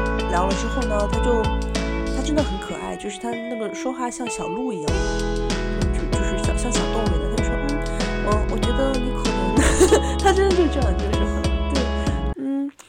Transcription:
Already playing: A1 A2 A3 C#4 B4
0.06 closed hi-hat
0.19 A4, closed hi-hat
0.37 closed hi-hat
0.51 A3 C#4 B4 C#5, snare, closed hi-hat
0.82 B4, closed hi-hat
1.00 closed hi-hat
1.13 A3 C#4 A4 B4, kick, closed hi-hat
1.44 A1 A4, kick, closed hi-hat
1.62 closed hi-hat
1.75 A3 C#4 E4 B4, snare, closed hi-hat
2.07 G#1, open hi-hat
2.24 closed hi-hat
2.38 G#4, kick, snare
2.69 F#4
3.33 E4
4.27 A4
4.87 E1 E3 G#3 E4 G#4 B4, kick, closed hi-hat, crash
5.19 closed hi-hat
5.36 closed hi-hat
5.50 G#3 E4 F#4 B4, snare, closed hi-hat
5.82 kick, closed hi-hat
5.99 snare
6.12 G#3 E4 B4, kick, closed hi-hat
6.44 E1 E4, kick, closed hi-hat
6.75 G#3 E4 G#4 C#5, snare, closed hi-hat
7.06 F#1, kick, closed hi-hat
7.38 E1 E3 G#3 E4 B4, kick, closed hi-hat
7.69 closed hi-hat
7.86 closed hi-hat
8.00 G#3 E4 F#4 B4, snare, closed hi-hat
8.32 kick, closed hi-hat
8.49 snare
8.63 G#3 E4 G#4 B4, kick, closed hi-hat
8.94 E1 B4, closed hi-hat
9.25 B3 E4 A4 B4, snare, closed hi-hat
9.56 C#2 C#3 E3 E4 C#5, kick, closed hi-hat
9.88 G#4, closed hi-hat
10.19 closed hi-hat
10.36 closed hi-hat
10.50 G#3 E4 F#4 C#5, snare, closed hi-hat
10.82 kick, closed hi-hat
10.99 snare
11.13 G#3 E4 C#5, kick, closed hi-hat
11.44 C#2 E4, kick, closed hi-hat
11.75 G#3 E4 G#4 C#5, snare, closed hi-hat
12.07 B1 C#3, kick, closed hi-hat

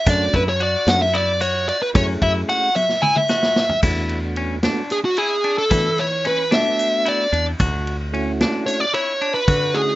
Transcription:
0.06 F#2 A3 C#4 D4 F#4 D5, kick, ride, shaker
0.33 F#2 E4 B4, kick, snare, ride
0.49 C#5
0.60 F#4 D5, ride
0.86 F#2 A3 C#4 D4 F#4 F#5, snare, ride, shaker
1.02 E5
1.14 E4 D5, ride
1.41 F#4 C#5, ride, shaker
1.68 D5, ride
1.82 B4
1.94 F#2 A3 C#4 E4 G#4 C#5, kick, ride, shaker
2.22 F#2 E4 E5, kick, ride
2.49 F#4 F#5, snare, ride, shaker
2.76 E5, high tom, shaker
2.89 snare
3.02 E4 G#5, mid tom, shaker
3.16 E5, mid tom
3.28 F#4, snare, shaker
3.43 snare
3.56 snare
3.69 floor tom
3.83 E2 A3 B3 D4 E4 F#4, kick, crash, shaker
4.09 ride
4.36 C#4, ride
4.63 A3 B3 D4 F#4, snare, ride
4.90 G#4, ride, shaker
5.05 F#4
5.17 E4 G#4, ride
5.44 D4, ride
5.58 A4
5.71 E3 A3 B3 D4 E4 F#4, kick, ride, shaker
5.98 C#5, snare, ride
6.25 C#4 B4, snare, ride
6.51 A3 B3 D4 F#4 E5, snare, ride
6.79 ride, shaker
7.05 E4 D5, ride
7.32 E2 D4, ride
7.60 D2 F#4, kick, ride, shaker
7.87 ride
8.13 A3 C#4 E4 F#4, ride
8.41 D4, snare, ride
8.66 A3 C#4 E4 F#4 C#5, ride, shaker
8.80 D5
8.94 E4 C#5, ride
9.21 D4, ride
9.34 B4
9.48 D3 F#4, kick, ride, shaker
9.74 A3 C#4 E4 F#4 G#4, ride

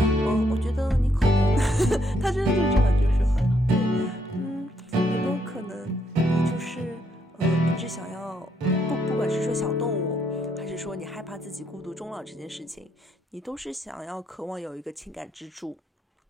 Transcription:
Already playing: D2 D3 A3
0.00 E4 F#4
0.29 D3 A3
0.90 F#1
1.21 G1 G3 B3 D4 A4
1.53 G3 B3
1.68 A1
1.83 G1 G3 B3
2.14 G3 B3
2.45 G3 B3 D4 A4
2.76 G1 G3 B3
3.38 B1 B2 F#3
3.69 B2 F#3 A3 D4 F#4
3.99 B2 F#3
4.30 B2 F#3
4.93 B2 F#3 A3 D4 F#4
5.23 B2 F#3
5.84 B2 F#3
6.15 E2 B2 E3 G3 B3 E4
6.47 E2 B2
6.77 E2 B2 E3
7.40 E2 B2 E3 G3 B3 E4
7.71 E2 B2 E3
8.61 D3 F#3
8.67 A3 D4
8.72 E4

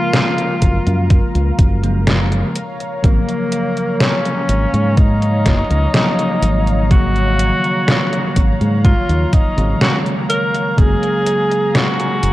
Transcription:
Already playing: C#3 F3 G#3 A#3 F4 A#4 F5 A#5
0.13 snare, closed hi-hat
0.38 closed hi-hat
0.62 F#1, kick, closed hi-hat
0.87 F#2, closed hi-hat
1.10 kick, closed hi-hat
1.35 C#2, closed hi-hat
1.59 F#1, kick, closed hi-hat
1.83 C#3 F3 G#3 A#3, closed hi-hat
2.07 snare, closed hi-hat
2.32 closed hi-hat
2.55 C#5, closed hi-hat
2.80 closed hi-hat
3.03 G#1 C#3 F3 F#3 A#3, kick, closed hi-hat
3.29 closed hi-hat
3.52 closed hi-hat
3.77 closed hi-hat
4.01 C#4, snare, closed hi-hat
4.26 closed hi-hat
4.49 G#1, closed hi-hat
4.74 G#2, closed hi-hat
4.97 D#4, kick, closed hi-hat
5.22 closed hi-hat
5.46 F#1, kick, snare, closed hi-hat
5.70 C#2, closed hi-hat
5.94 C#3 F3 F#3 A#3, snare, closed hi-hat
6.19 closed hi-hat
6.42 G#1, closed hi-hat
6.67 closed hi-hat
6.89 C#3 D#3 F#3 A#3 F#4, kick, closed hi-hat
7.16 closed hi-hat
7.39 closed hi-hat
7.64 closed hi-hat
7.88 snare, closed hi-hat
8.13 closed hi-hat
8.36 G#1, kick, closed hi-hat
8.61 G#2, closed hi-hat
8.85 F4, kick, closed hi-hat
9.09 D#2, closed hi-hat
9.33 D#4, kick, closed hi-hat
9.56 G#1 C#3 D#3 F#3 G#3, closed hi-hat
9.81 F#4, snare, closed hi-hat
10.06 closed hi-hat
10.30 A#4, closed hi-hat
10.54 closed hi-hat
10.77 F#1 C#3 F#3 G#3 A#3 G#4 G#5, kick, closed hi-hat
11.03 closed hi-hat
11.26 closed hi-hat
11.51 closed hi-hat
11.75 F#4, snare, closed hi-hat
12.00 closed hi-hat
12.23 F#1, closed hi-hat

